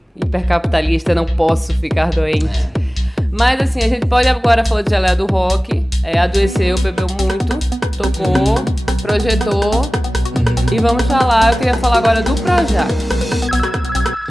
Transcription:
0.22 kick
0.32 B1
0.43 B1, open hi-hat
0.64 kick
0.75 B1
0.85 B1, open hi-hat
1.06 kick
1.17 B1
1.27 B1, open hi-hat
1.49 kick
1.59 B1
1.70 B1, open hi-hat
1.91 kick
2.02 B1
2.12 B1, open hi-hat
2.33 kick
2.44 B1
2.54 B1, open hi-hat
2.75 kick
2.86 B1
2.96 B1, open hi-hat
3.18 kick
3.28 B1
3.39 B1, open hi-hat
3.60 kick
3.70 B1
3.81 B1, open hi-hat
4.02 kick
4.13 B1
4.23 B1, open hi-hat
4.44 kick
4.55 B1
4.65 B1, open hi-hat
4.87 kick
4.97 B1
5.08 B1, open hi-hat
5.29 kick
5.39 B1
5.50 B1, open hi-hat
5.71 kick
5.82 B1
5.92 B1, open hi-hat
6.13 kick, swell
6.24 B1
6.34 B1, open hi-hat
6.56 kick
6.66 B1
6.77 B1, open hi-hat
6.98 B2 F#3 B3, kick, cross-stick, closed hi-hat
7.09 B1, closed hi-hat
7.19 B1 C4, open hi-hat
7.30 cross-stick, closed hi-hat
7.40 B3, kick, closed hi-hat
7.51 B1 B3, cross-stick, closed hi-hat
7.61 B1, open hi-hat
7.72 B3, closed hi-hat
7.82 B4, kick, cross-stick, closed hi-hat
7.93 B1, closed hi-hat
8.03 B1 C4, cross-stick, open hi-hat
8.14 closed hi-hat
8.25 B3, kick, closed hi-hat
8.35 B1 B3, cross-stick, closed hi-hat
8.46 B1, open hi-hat
8.56 F#4, cross-stick, closed hi-hat
8.67 B3, kick, closed hi-hat
8.77 B1, closed hi-hat
8.88 B1 C4, cross-stick, open hi-hat
8.99 closed hi-hat
9.09 B3, kick, cross-stick, closed hi-hat
9.20 B1 B3, closed hi-hat
9.30 B1, open hi-hat
9.41 B3, cross-stick, closed hi-hat
9.51 B4, kick, closed hi-hat
9.62 B1, cross-stick, closed hi-hat
9.72 B1 C4, open hi-hat
9.83 closed hi-hat
9.94 B3, kick, cross-stick, closed hi-hat
10.04 B1 B3, closed hi-hat
10.15 B1, cross-stick, open hi-hat
10.25 F#4, closed hi-hat
10.36 B3, kick, closed hi-hat
10.47 B1, cross-stick, closed hi-hat
10.57 B1 C4, open hi-hat
10.68 cross-stick, closed hi-hat
10.78 B3, kick, closed hi-hat
10.89 B1 B3, closed hi-hat
10.99 B1, cross-stick, open hi-hat
11.10 B3, closed hi-hat
11.20 B4, kick, cross-stick, closed hi-hat
11.31 B1, closed hi-hat
11.42 B1 C4, open hi-hat
11.52 cross-stick, closed hi-hat
11.63 B3, kick, closed hi-hat
11.73 B1 B3, cross-stick, closed hi-hat
11.84 B1, open hi-hat
11.94 F#4, closed hi-hat
12.05 B3, kick, cross-stick, closed hi-hat
12.16 B1, closed hi-hat
12.26 B1 C4, cross-stick, open hi-hat
12.37 closed hi-hat
12.47 B3, kick, closed hi-hat
12.58 B1 B3, cross-stick, closed hi-hat
12.68 B1, open hi-hat
12.79 B3, cross-stick, closed hi-hat
12.89 B4, kick, closed hi-hat
13.00 B1, closed hi-hat
13.11 B1 B4, cross-stick, open hi-hat
13.21 B4, closed hi-hat
13.32 B3, kick, cross-stick, closed hi-hat
13.42 B1 B3, closed hi-hat
13.53 B1 B3, open hi-hat
13.63 F#4, cross-stick, closed hi-hat
13.74 B3, kick, cross-stick, closed hi-hat
13.85 B1, closed hi-hat
13.95 B1 C4, open hi-hat
14.06 cross-stick, closed hi-hat

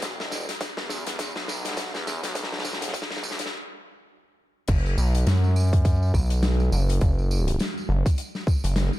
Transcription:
0.02 E1, kick, snare, closed hi-hat, tambourine
0.20 snare, tambourine
0.32 snare, tambourine
0.49 snare, closed hi-hat, tambourine
0.61 kick, snare, closed hi-hat, tambourine
0.77 E2, snare, tambourine
0.90 snare, tambourine
1.07 E2, snare, closed hi-hat, tambourine
1.19 kick, snare, closed hi-hat, tambourine
1.36 B1, snare, tambourine
1.48 snare, tambourine
1.65 snare, closed hi-hat, tambourine
1.68 snare
1.71 snare
1.74 kick, snare, tambourine
1.77 snare, closed hi-hat
1.81 snare
1.86 snare
1.90 snare
1.94 E2, snare, tambourine
2.07 snare, tambourine
2.23 B1, snare, closed hi-hat, tambourine
2.35 kick, snare, closed hi-hat, tambourine
2.43 snare
2.53 snare, tambourine
2.55 snare, tambourine
2.59 tambourine
2.61 tambourine
2.63 snare, tambourine
2.65 E1, tambourine
2.73 snare
2.81 snare, closed hi-hat, tambourine
2.88 snare
2.94 kick, closed hi-hat, tambourine
3.02 snare
3.11 snare, tambourine
3.17 snare
3.23 B1, tambourine
3.31 snare
3.39 snare, closed hi-hat, tambourine
3.46 snare
4.68 F#1, kick, closed hi-hat, crash, tambourine
4.86 tambourine
4.98 B1, tambourine
5.15 closed hi-hat, tambourine
5.27 F#2, snare, closed hi-hat, tambourine
5.44 tambourine
5.56 tambourine
5.73 kick, closed hi-hat
5.85 kick, closed hi-hat, tambourine
6.03 tambourine
6.14 B1, kick, tambourine
6.30 closed hi-hat, tambourine
6.43 snare, closed hi-hat, tambourine
6.60 tambourine
6.72 F#1, tambourine
6.89 closed hi-hat, tambourine
7.01 F#1, kick, closed hi-hat, tambourine
7.18 tambourine
7.31 tambourine
7.48 closed hi-hat, tambourine
7.59 snare, closed hi-hat, tambourine
7.78 tambourine
7.89 F#1
8.06 kick, closed hi-hat, tambourine
8.18 closed hi-hat, tambourine
8.35 snare, tambourine
8.47 kick, tambourine
8.64 F#1, closed hi-hat, tambourine
8.76 snare, closed hi-hat, tambourine
8.93 tambourine

